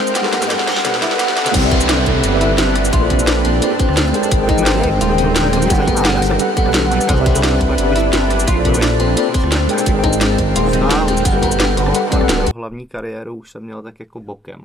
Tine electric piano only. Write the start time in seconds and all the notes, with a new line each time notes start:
Already playing: G#3 G#4 A#4 C5 G5
0.21 G3 G4 A4
0.26 B4 F#5
0.83 G3 G4 A4 B4 F#5
1.00 G3 G4 A4 B4 F#5
1.08 G3 G4 A4
1.13 B4 F#5
1.60 C4 G4 B4
1.65 D5 E5
2.30 C4 G4 B4
2.34 D5 E5
2.99 A#3 F4 A4
3.03 C5 D5
3.61 A#3 F4 A4 C5 D5
4.12 G#3 G#4 A#4 C5 G5
4.38 G#3 G#4 A#4
4.42 C5 G5
5.07 G#3 G#4 A#4
5.12 C5 G5
5.76 G3 G4 A4
5.81 B4 F#5
6.38 G3 G4 A4 B4 F#5
6.56 G3 G4 A4 B4 F#5
6.63 G3 G4 A4
6.67 B4 F#5
7.15 C4 G4 B4
7.19 D5 E5
7.84 C4 G4 B4
7.89 D5 E5
8.54 A#3 F4 A4
8.58 C5 D5
9.16 A#3 F4 A4 C5 D5
9.68 G#3 G#4 A#4 C5 G5
9.93 G#3 G#4 A#4
9.97 C5 G5
10.62 G#3 G#4 A#4
10.67 C5 G5
11.32 G3 G4 A4
11.36 B4 F#5
11.93 G3 G4 A4 B4 F#5
12.10 G3 G4 A4 B4 F#5
12.18 G3 G4 A4
12.22 B4 F#5